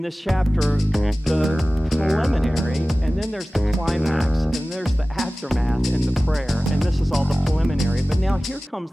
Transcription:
0.29 G#1, kick, shaker
0.46 high conga
0.62 shaker
0.79 shaker
0.94 G#2, kick, shaker
1.12 muted conga, shaker
1.26 D#2, high conga, shaker
1.44 muted conga, low conga, shaker
1.59 kick, shaker
1.77 muted conga
1.92 D#2, high conga, shaker
2.09 muted conga, shaker
2.24 kick, shaker
2.44 high conga
2.57 low conga, shaker
2.75 shaker
2.90 kick, shaker
3.08 high conga
3.22 shaker
3.40 shaker
3.55 G#2, kick, shaker
3.73 muted conga, low conga, shaker
3.88 D#2, shaker
4.06 muted conga, shaker
4.20 kick, shaker
4.53 high conga, shaker
4.71 shaker
4.86 kick, high conga, shaker
5.19 high conga, shaker
5.37 shaker
5.51 B1, kick, shaker
5.69 high conga
5.84 shaker
6.02 shaker
6.16 F#1, kick, shaker
6.34 muted conga, shaker
6.49 F#1, high conga, shaker
6.66 muted conga, low conga, shaker
6.81 kick, shaker
6.99 muted conga
7.13 F#1, high conga, shaker
7.31 muted conga, shaker
7.47 kick, shaker
7.65 high conga
7.80 low conga, shaker
7.97 shaker
8.12 kick, shaker
8.29 high conga
8.44 shaker
8.62 shaker

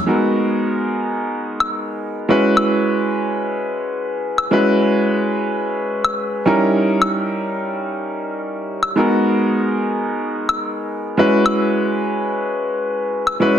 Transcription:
0.06 G#3 B3 D#4 F#4 A#4
1.60 high woodblock
2.29 G#3 C#4 E4 F#4 B4
2.57 high woodblock
4.38 high woodblock
4.51 G#3 C#4 E4 F#4 B4
6.04 high woodblock
6.46 G3 C#4 D#4 E4 A#4
7.02 high woodblock
8.83 high woodblock
8.96 G#3 B3 D#4 F#4 A#4
10.49 high woodblock
11.17 G#3 C#4 E4 F#4 B4
11.46 high woodblock
13.27 high woodblock
13.40 G#3 C#4 E4 F#4 B4

